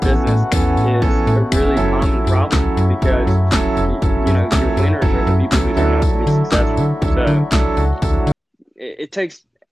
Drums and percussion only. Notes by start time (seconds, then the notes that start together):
0.02 kick, tambourine
0.27 tambourine
0.52 finger snap, kick, tambourine
0.77 tambourine
1.02 kick, tambourine
1.27 tambourine
1.52 finger snap, kick, tambourine
1.77 tambourine
2.02 kick, tambourine
2.27 tambourine
2.52 kick, snare, clap, tambourine
2.77 tambourine
3.02 kick, tambourine
3.28 tambourine
3.52 kick, snare, clap, tambourine
3.77 tambourine
4.02 kick, tambourine
4.27 tambourine
4.52 kick, snare, clap, tambourine
4.77 tambourine
5.02 kick, tambourine
5.27 tambourine
5.52 kick, snare, clap, tambourine
5.77 tambourine
6.02 kick, tambourine
6.27 tambourine
6.52 kick, snare, clap, tambourine
6.77 tambourine
7.02 kick, tambourine
7.27 tambourine
7.52 kick, snare, clap, tambourine
7.77 tambourine
8.02 kick, tambourine
8.27 tambourine